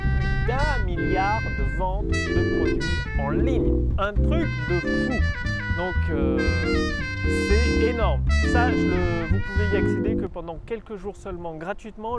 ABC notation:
X:1
M:4/4
L:1/16
Q:"Swing" 1/4=234
K:C
V:1 name="Muted trumpet"
G2 G4 A2 B4 z2 c2- | c12 z4 | e2 d6 c2 B4 A2- | A2 z12 z2 |
z3 z/2 B/2 c2 B2 c2 d4 e2 | d2 B2 d2 B8 z2 | z2 c4 f2 _e2 d2 c2 c2- | c12- c2 z2 |
e2 d4 c4 A4 c2 | B12 z4 |]
V:2 name="Vibraphone"
z12 z2 [DEGA]2 | z12 z2 [F,CEGA]2 | z2 [CEFGA]4 [CEFGA]2 z8 | z2 [CDEFA]4 [B,_EFGB]2 z8 |
[A,DEGc]2 z8 [A,DEGc]2 z4 | z12 z2 [G,C_EF_B]2 | [G,C_EF_B]2 z4 [G,CEFB]2 z8 | [G,DE^F_B]2 z4 [G,_D_E=FB]2 z8 |
z2 [F,CDEA]4 [F,CDEA]2 z8 | z6 [G,B,DF_A]2 z2 [G,B,DFB]2 z4 |]
V:3 name="Upright bass" clef=bass
C,,8 G,,,4- (3G,,,2 C,,2 B,,,2 | E,,,6 B,,,2 G,,,8 | F,,4 G,,4 F,,2 z2 (3E,,2 C,,2 A,,,2 | D,,4 C,,4 B,,,4 ^D,,2 z2 |
C,,4 B,,,4 C,,2 z2 D,,4 | E,,2 z2 ^G,,4 ^F,,2 z2 E,,4 | _E,,4 F,,4 E,,4 G,,4 | E,,4 D,,4 _E,,4 C,,4 |
D,,4 E,,4 F,,4 A,,4 | G,,2 z2 F,,4 _A,,4 G,,4 |]